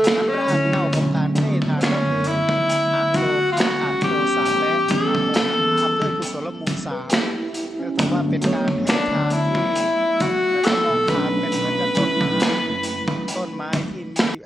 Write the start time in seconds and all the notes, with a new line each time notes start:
Already playing: A3
0.04 snare, closed hi-hat
0.08 finger snap
0.29 C#4
0.48 D3 F#3 A3, closed hi-hat
0.53 E4
0.73 kick
0.91 B1 D3 F#3 A3, kick, closed hi-hat
0.96 C#4
1.35 D3 F#3 A3, kick, closed hi-hat
1.40 B3
1.62 A1, kick
1.77 C4, closed hi-hat
1.83 C#4, finger snap, muted fretless electric bass stroke, snare
2.06 F#1
2.24 E4, closed hi-hat
2.49 kick
2.69 closed hi-hat
3.14 F#4, kick, closed hi-hat
3.53 F4
3.57 F#4, snare, closed hi-hat
3.61 finger snap
3.83 C#2
4.00 A1 E3 G3 B3 G4, kick, closed hi-hat
4.05 C#4
4.45 A1, closed hi-hat
4.88 E3 G3 B3 A4, kick, closed hi-hat
4.93 C#4
5.15 A1, kick
5.34 A4, finger snap, muted fretless electric bass stroke, snare, closed hi-hat
5.59 E2
5.77 closed hi-hat
6.02 kick
6.22 closed hi-hat
6.67 kick, closed hi-hat
6.91 B4
7.10 G4, snare, closed hi-hat
7.14 finger snap
7.35 E4
7.54 closed hi-hat
7.79 C#4
7.97 G1 F#3 A3 B3, kick, closed hi-hat
8.03 D4
8.42 F#3 A3 B3, kick, closed hi-hat
8.47 C#5
8.68 F#1, kick
8.87 D4, finger snap, muted fretless electric bass stroke, snare, closed hi-hat
9.12 D2
9.30 E4, closed hi-hat
9.55 kick
9.75 closed hi-hat
10.20 F#4, kick, closed hi-hat
10.63 A4, snare, closed hi-hat
10.68 finger snap
10.89 B1
11.06 B1 F#3 A3 C#4 B4, kick, closed hi-hat
11.11 D4
11.52 B1, closed hi-hat
11.95 F#3 A3 C#4, kick, closed hi-hat
12.00 E4
12.21 B1, kick
12.40 finger snap, snare, closed hi-hat
12.66 F#1
12.83 closed hi-hat
13.08 kick
13.28 closed hi-hat
13.73 kick, closed hi-hat
14.16 snare, closed hi-hat
14.20 finger snap